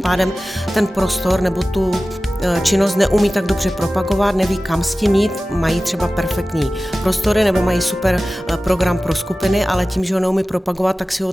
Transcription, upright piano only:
X:1
M:4/4
L:1/8
Q:"Swing 16ths" 1/4=96
K:F
V:1 name="Upright piano"
[A,FG]2 [A,FA] [A,FA] [A,FG]2 [A,FA]2 | [CEG]2 [CEG] [CEG] [CEG]2 [CEG]2 | [A,FG]2 [A,FG] [A,FA] [A,FA]2 [A,FA]2 | [DFB]2 [DFB] [DFB] [DFA]2 [DFG]2 |]
V:2 name="Upright piano" clef=bass
C,3 z4 z | E,3 z4 z | C,3 z4 z | [B,,F,]3 z4 z |]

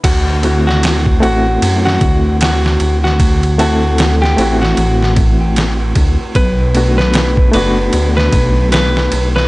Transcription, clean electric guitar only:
X:1
M:4/4
L:1/16
Q:"Swing 16ths" 1/4=76
K:Dmix
V:1 name="Clean electric guitar"
F3 F3 F3 F3 F3 F- | F2 F3 G2 F3 z6 | B3 B3 B3 B3 B3 B |]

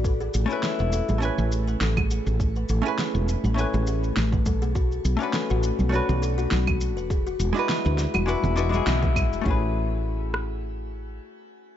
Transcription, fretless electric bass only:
X:1
M:4/4
L:1/16
Q:"Swing 16ths" 1/4=102
K:A
V:1 name="Fretless electric bass" clef=bass
A,,,2 A,,, z2 E,,, z A,,, z A,,,3 A,,,3 A,,,- | A,,,2 A,,, z2 E,,, z A,,, z A,,,3 A,,,3 B,,,- | B,,,2 B,,, z2 A,,, z B,,, z B,,,3 B,,,3 E,,,- | E,,,2 E,,, z2 D,, z E,,, z E,,,3 B,,,3 E,,, |
A,,,12 z4 |]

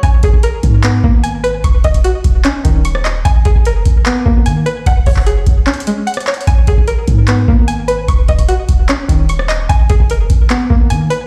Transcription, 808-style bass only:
X:1
M:4/4
L:1/8
Q:1/4=149
K:G#m
V:1 name="808-style bass" clef=bass
G,,, G,,, z G,,2 G,,,3 | D,,, D,,, z D,,, z D,,,3 | G,,, G,,, F,,, G,,, z G,,, D, z | F,,, F,,,2 F,,, z4 |
G,,, G,,, z G,,2 G,,,3 | D,,, D,,, z D,,, z D,,,3 | G,,, G,,, F,,, G,,, z G,,, D, z |]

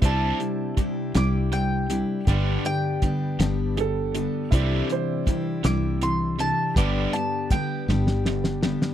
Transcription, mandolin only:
X:1
M:6/8
L:1/8
Q:3/8=53
K:C
V:1 name="Mandolin"
a3 d' g2- | g g4- g- | g z2 d' c' a | d' a g4 |]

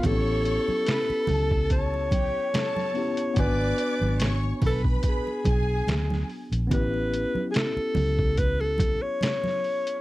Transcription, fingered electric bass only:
X:1
M:4/4
L:1/16
Q:"Swing 16ths" 1/4=72
K:Amix
V:1 name="Fingered electric bass" clef=bass
A,,,3 z3 C,,4- C,, z4 z | ^G,,,2 z G,,,3 B,,,2 z2 B,,,2 D,,2 z ^A,,, | A,,,3 z3 C,,4- C,, z4 z |]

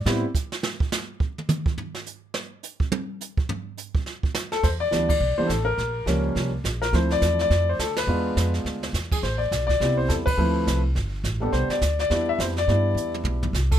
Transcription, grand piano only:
X:1
M:4/4
L:1/8
Q:"Swing" 1/4=209
K:Am
V:1 name="Grand piano"
z8 | z8 | z8 | z6 z A |
c d2 d2 c A _B- | _B3 z4 B | c d2 d2 c A B- | B3 z4 ^G |
c d2 d2 c A B- | B3 z4 A | c d2 d2 e c d- | d3 z4 A |]
V:2 name="Grand piano"
[G,B,CE] z6 z | z8 | z8 | z8 |
z2 [E,G,B,D] z2 [E,G,B,D] z2 | z2 [F,G,_B,_D]3 z3 | [F,A,CE]4- [F,A,CE] z3 | [^G,B,DF]4- [G,B,DF] z3 |
z4 [G,B,CE]3 z | [F,A,CE]3 z4 [G,B,DG]- | [G,B,DG]2 z2 [G,B,DE]3 z | [G,B,DE]4- [G,B,DE] z3 |]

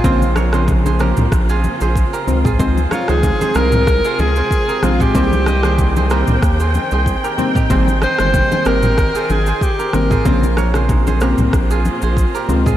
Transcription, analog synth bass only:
X:1
M:4/4
L:1/16
Q:"Swing 16ths" 1/4=94
K:Bbdor
V:1 name="Analog synth bass" clef=bass
B,,,6- B,,, C,, B,,,3 B,,,2 z D,,2- | D,,3 D,,2 z C,,4 D,,2 z2 B,,,2 | C,,6- C,, C,, E,,3 C,,2 z3 | A,,,3 G,,,2 z A,,,4 A,,,2 z2 A,,,2 |
B,,,6- B,,, C,, B,,,3 B,,,2 z D,,2 |]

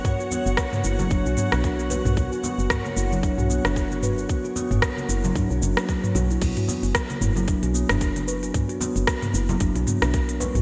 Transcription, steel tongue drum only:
X:1
M:4/4
L:1/16
Q:"Swing 16ths" 1/4=113
K:Bm
V:1 name="Steel tongue drum"
B, F B, F ^A ^A, E F, D F B, D A B, B F | B, F B, F ^A ^A, E F, D F B, D A B, B F | B, F B, F ^A ^A, E F, D F C A, F, B F E | B, F B, F ^A ^A, E F, D F B, D A B, B F |
B, F B, F ^A ^A, E F, D F B, D A B, B F |]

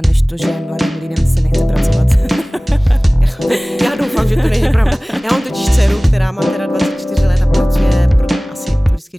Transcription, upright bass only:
X:1
M:4/4
L:1/8
Q:1/4=80
K:Em
V:1 name="Upright bass" clef=bass
E,,, z2 E,,,2 B,,, z G,,, | E,,, z2 E,,,2 z2 B,,, | E,,, z2 E,,,2 B,,, z G,,, |]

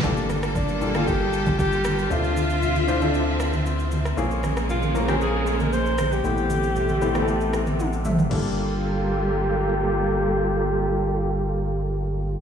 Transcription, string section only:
X:1
M:4/4
L:1/8
Q:1/4=116
K:Gdor
V:1 name="String section"
[G,B,FA]8 | [D,Ce]8 | [_D,_A,B,]8 | [C,G,A,]8 |
[G,B,FA]8- | [G,B,FA]8 |]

